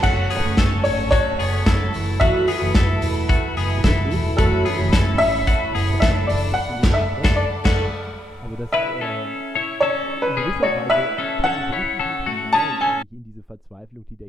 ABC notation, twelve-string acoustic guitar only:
X:1
M:4/4
L:1/16
Q:1/4=110
K:F#m
V:1 name="Twelve-string acoustic guitar"
[F,,C,F,A,CA]2 [F,A,CA] [F,A,CA]3 [F,A,CA]6 [F,A,CA]2 [E,A,FB]2 | [F,,E,F,A,FB]2 [E,A,FB] [E,A,FB]3 [E,A,FB]6 [E,A,FB]2 [E,A,FB]2 | [F,,E,F,A,CB]2 [E,A,CB] [E,A,CB]3 [E,A,CB]6 [E,A,CB]2 [A,DAB]2 | z2 [A,DAB]2 z [A,DAB]2 z [A,DAB]2 z6 |
z16 | z16 |]